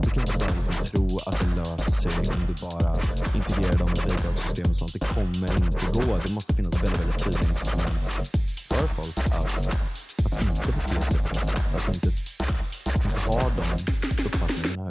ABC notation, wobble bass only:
X:1
M:4/4
L:1/16
Q:"Swing 16ths" 1/4=130
K:Fphr
V:1 name="Wobble bass" clef=bass
F,,,2 F,,,3 E,,,2 z4 A,,,2 z2 A,,,- | A,,, E,,,3 F,,, z4 F,,,3 A,,,2 A,,,2 | F,,,2 F,,,3 E,,,2 z4 A,,,2 z2 A,,,- | A,,, E,,,3 F,,, A,,, z4 F,,,2 F,,,3 F,,, |
A,,,2 A,,,3 G,,,2 z4 C,,2 z2 C,,- | C,, G,,,3 A,,, z4 A,,,3 C,,2 C,,2 | A,,,2 A,,,3 G,,,2 z4 C,,2 z2 C,,- | C,, G,,,3 A,,, A,,,2 z8 z |]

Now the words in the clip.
du kan inte bara liksom tro att det löser sig om du bara integrerar dem med bidragssystem och sånt. Det kommer inte gå. Det måste finnas väldigt, väldigt tydliga incitament för folk att, att inte bete sig på det sättet. Att inte, inte ha de uppfattningarna